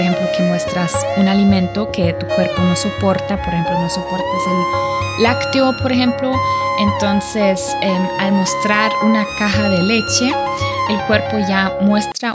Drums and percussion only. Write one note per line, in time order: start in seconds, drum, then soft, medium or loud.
0.13 tabla na medium
0.40 tabla te medium
0.54 tabla te medium
0.67 tabla ke medium
0.81 tabla te medium
0.94 tabla na loud
0.94 tabla ge medium
1.21 tabla te medium
1.49 tabla tin medium
1.49 tabla ge medium
1.76 tabla na medium
1.89 tabla ke medium
2.03 tabla tin medium
2.03 tabla ge medium
2.31 tabla na medium
2.57 tabla na medium
2.57 tabla ge medium
2.84 tabla te medium
2.98 tabla ge medium
3.11 tabla na medium
3.38 tabla te medium
3.65 tabla tin medium
3.92 tabla na medium
4.19 tabla tin medium
4.46 tabla na medium
4.73 tabla na medium
4.73 tabla ge medium
5.00 tabla ge medium
5.27 tabla na medium
5.27 tabla ge medium
5.54 tabla te medium
5.80 tabla tin medium
5.80 tabla ge medium
6.07 tabla na medium
6.34 tabla tin medium
6.34 tabla ge medium
6.61 tabla na medium
6.87 tabla na medium
6.87 tabla ge medium
7.14 tabla ge medium
7.41 tabla na medium
7.68 tabla te medium
7.95 tabla tin medium
8.21 tabla na medium
8.48 tabla tin medium
8.75 tabla na medium
9.01 tabla na medium
9.28 tabla te medium
9.54 tabla na loud
9.54 tabla ge medium
9.81 tabla te medium
10.07 tabla tin medium
10.07 tabla ge medium
10.33 tabla na medium
10.60 tabla tin medium
10.60 tabla ge medium
10.87 tabla na medium
10.99 tabla ke medium
11.13 tabla na medium
11.13 tabla ge medium
11.39 tabla ge soft
11.65 tabla na medium
11.92 tabla te medium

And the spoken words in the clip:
ejemplo, que muestras un alimento que tu cuerpo no soporta, por ejemplo, no soportas el lácteo, por ejemplo, entonces em, al mostrar una caja de leche, el cuerpo ya muestra